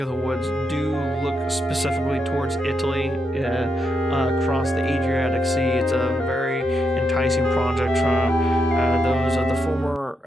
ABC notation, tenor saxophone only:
X:1
M:4/4
L:1/8
Q:1/4=72
K:Fm
V:1 name="Tenor saxophone"
A2 F4 A G | F A G F3 E F | G z A G =E2 C D |]